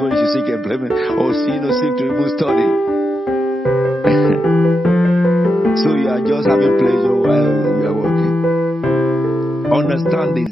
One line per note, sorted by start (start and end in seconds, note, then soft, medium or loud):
0.11 0.87 D4 medium
0.11 0.88 D5 medium
0.90 1.09 F#4 medium
0.90 1.67 A4 medium
1.10 1.29 E4 medium
1.29 1.49 D4 medium
1.49 1.68 C4 medium
1.69 1.94 B3 medium
1.69 2.46 B4 medium
2.09 2.34 D4 medium
2.48 2.72 E4 medium
2.48 3.24 G4 medium
2.88 3.12 D4 medium
3.27 4.03 C4 medium
3.27 3.51 G4 medium
3.65 3.90 C3 medium
3.65 3.85 B4 medium
3.85 4.04 C5 medium
4.04 4.29 D3 medium
4.04 4.42 G4 medium
4.04 4.24 B4 medium
4.24 4.44 A4 medium
4.44 4.69 E3 medium
4.44 4.64 G4 medium
4.65 4.84 B4 medium
4.85 5.43 F3 medium
4.85 5.84 F4 medium
4.85 5.04 A4 medium
5.05 5.24 C5 medium
5.24 5.44 B4 medium
5.45 5.64 G3 medium
5.45 5.64 A4 medium
5.65 6.42 A3 medium
5.65 5.84 G4 medium
5.86 6.05 F4 medium
6.05 6.25 G4 medium
6.25 6.45 A4 medium
6.45 7.22 G3 medium
6.45 6.64 D4 medium
6.45 7.22 B4 medium
6.65 6.84 E4 medium
6.85 7.04 F4 medium
7.04 8.03 G4 medium
7.24 8.02 D3 medium
7.24 7.44 D5 medium
7.44 7.64 C5 medium
7.65 7.84 B4 medium
7.85 8.04 A4 medium
8.04 8.81 E3 medium
8.04 8.29 G4 medium
8.44 8.69 B4 medium
8.83 9.62 C3 medium
8.83 9.62 E4 medium
8.83 9.09 C5 medium
9.24 9.49 A4 medium
9.65 9.84 D3 medium
9.65 9.89 D5 medium
9.84 10.04 E3 medium
10.05 10.24 F#3 medium
10.05 10.30 B4 medium
10.25 10.45 E3 medium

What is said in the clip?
what you should seek employment or you know, seek to even study. so you are just having pleasure while you are working. Understand this,